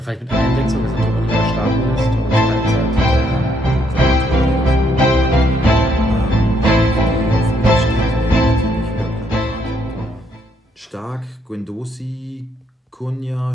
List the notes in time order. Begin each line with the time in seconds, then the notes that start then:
0.31 A1 A2 E3 A3 C4 E4 C5 A5, taiko
0.65 A3
0.98 A1 A2 C4 E4 C5 A5
1.31 A1 A2 A3 E4 C5 D5 A5
1.64 A1 A2 E3 C4 E4 B4 G5
1.97 A1 A2 C4 E4 C5 A5
2.30 A1 A2 A3 E4 A4 C5 A5
2.64 A1 A2 C4 E4 B4 G5
2.97 C2 C3 E3 C4 E4 C5 G5, taiko
3.31 C3
3.64 C2 C3 E3 E4 C5 G5
3.98 C2 C3 E4 C5 G5, taiko
4.31 C2 C3 E3 C4 B4 F5
4.64 C2 C3 E3 E4 G4 C5 G5
4.98 C2 C3 E4 C5 G5, taiko
5.31 C2 C3 E3 B4 F5
5.64 A1 A2 E3 A3 C4 E4 C5 A5, taiko
5.98 A3
6.31 A1 A2 C4 E4 C5 A5
6.64 A1 A2 A3 E4 C5 A5, taiko
6.97 A1 A2 E3 C4 E4 B4 E5 G5
7.31 A1 A2 C4 E4 C5 A5
7.64 A1 A2 A3 E4 C5 A5, taiko
7.97 A1 A2 C4 E4 B4 G5
8.30 A1 A2 E3 A3 C4 E4 C5 A5, taiko
8.64 A3
8.98 A1 A2 C4 E4 C5 A5
9.31 A1 A2 A3 E4 C5 A5, taiko
9.64 A1 A2 E3 C4 E4 B4 G5
9.97 A1 A2 B3 C4 E4 C5 A5 B5, taiko high
10.31 A1 A2 A3 E4 C5 A5, taiko low-mid
10.64 A1 A2 C4 E4 B4 G5, taiko low